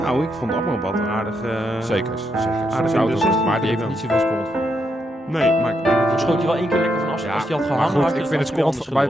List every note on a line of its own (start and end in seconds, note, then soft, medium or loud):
0.00 2.30 E2 soft
0.00 0.90 B2 soft
0.00 1.37 E3 soft
0.00 1.38 B4 medium
0.00 1.38 G#5 medium
0.49 2.30 B3 soft
0.94 2.30 G#3 soft
1.89 2.33 B2 soft
2.34 5.82 A2 soft
2.79 4.51 E3 soft
3.21 4.95 A3 soft
3.21 4.13 A5 medium
4.10 5.82 E4 soft
4.10 5.82 C5 soft
4.10 5.38 E5 soft
4.54 5.82 C4 soft
5.41 5.84 E3 soft
5.41 5.86 E5 medium
5.85 8.56 A2 soft
5.85 6.72 F4 soft
5.85 6.68 D5 medium
6.29 7.97 F3 soft
6.72 8.38 A3 soft
6.72 8.56 F4 soft
6.72 8.56 C5 medium
7.59 8.56 D4 soft
8.01 8.56 C4 soft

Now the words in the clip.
Nou, ik vond Amrabat aardig. eh, Zekers, zekers. aardig Zou in de ook 16 kunnen, maar die heeft niet zoveel scorend vermogen. Nee, maar ik denk dat het schoot je wel één keer lekker van afstand. Ja, als hij had maar gehangen, goed, had je ik vind het je scorend, bij,